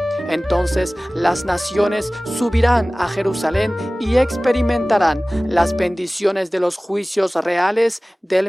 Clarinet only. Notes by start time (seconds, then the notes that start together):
Already playing: D5
0.19 D#5
0.31 C5
0.45 D5
0.56 C5
0.83 A4
0.96 G4
1.09 A4
1.34 A#4
1.47 C5
1.60 D5
1.85 A#4
1.99 A4
2.12 A#4
2.25 A4
3.03 G4
3.16 A4
3.41 A#4
3.54 C5
3.68 A#4
3.80 A4
4.05 G4
4.18 A#4
4.32 C5
4.45 D5
5.57 D5